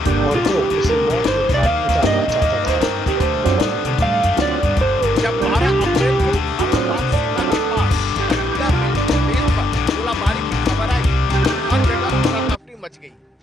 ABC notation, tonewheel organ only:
X:1
M:4/4
L:1/8
Q:"Swing" 1/4=153
K:Dphr
V:1 name="Tonewheel organ"
[G,B,DG] z6 z | z2 [G,B,DE] z4 z | z [^F,CD^E] z4 [F,CDE] z | z3 [G,B,DG] z4 |
z2 [^F,CD^E] z2 [F,CDE] z2 | z G [^FG] D =F D D [^CD] | z8 | z G [^FG] C =F C C [=B,C] |]